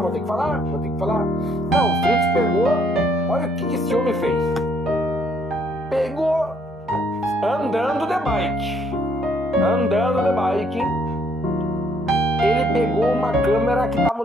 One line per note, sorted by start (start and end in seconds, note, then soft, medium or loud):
0.00 0.39 F#2 medium
0.00 0.41 G#3 soft
0.00 0.41 A#3 soft
0.00 0.42 F#4 medium
0.00 0.39 A#4 medium
0.44 1.66 D#2 medium
1.07 1.68 G3 soft
1.07 1.69 D#4 soft
1.07 1.69 F4 medium
1.70 2.93 F2 medium
1.70 2.01 G5 loud
2.03 2.62 F5 loud
2.34 2.95 G#3 soft
2.34 2.95 C4 soft
2.34 2.96 F4 medium
2.65 2.98 D#5 medium
2.96 4.21 F2 medium
2.96 3.87 D5 medium
3.61 4.22 A#3 soft
3.61 4.23 D4 soft
3.61 4.23 F4 medium
3.90 4.21 C5 medium
4.22 6.87 D#2 medium
4.22 4.82 A#4 medium
4.86 6.87 A#3 soft
4.86 6.87 D#4 soft
4.86 6.87 G4 soft
4.86 5.54 D#5 medium
5.51 6.51 G5 medium
6.88 8.22 G#2 medium
6.88 7.25 A#5 medium
7.23 7.93 G#5 medium
7.58 8.23 A#3 soft
7.58 8.24 D#4 soft
7.58 8.24 G#4 soft
7.89 8.22 G5 medium
8.25 9.53 C#2 medium
8.25 9.28 F5 medium
8.92 9.55 C#4 soft
8.92 9.55 D#4 soft
8.92 9.55 F4 soft
9.23 9.57 D#5 medium
9.53 10.79 F#2 medium
9.53 10.15 C#5 medium
10.17 10.81 A#3 soft
10.17 10.81 C#4 soft
10.17 10.81 F#4 soft
10.17 10.77 F#5 medium
10.80 12.03 D#2 medium
10.80 11.70 A#5 medium
11.43 12.04 F#3 soft
11.43 12.05 D#4 soft
11.43 12.05 F4 soft
12.06 13.30 D#2 medium
12.06 12.40 G5 loud
12.39 13.04 F5 loud
12.69 13.31 G#3 soft
12.69 13.31 C4 soft
12.69 13.31 D#4 medium
13.02 13.32 D#5 medium
13.34 14.09 C#2 medium
13.34 14.00 C#5 medium
13.97 14.09 F3 soft
13.97 14.09 C#4 soft
13.97 14.09 D#4 medium
13.97 14.09 F5 medium